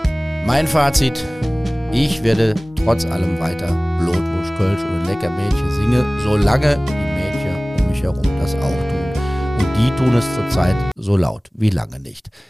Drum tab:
CC |------------|x-----------|------------|------------|
HH |x-x-x-------|--x-x-x-x-x-|x-x-x-x-x-x-|x-x-x-x-x-x-|
SD |------oo-ooo|------r-----|------r-----|----r-r-----|
BD |o---o-------|o-----------|o---o-----o-|o-----------|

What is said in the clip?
Mein Fazit, ich werde trotz allem weiter Blutwurst, Kölsch oder Lecker Mädchen singe, solange die Mädchen um mich herum das auch tun. Und die tun es zurzeit so laut wie lange nicht.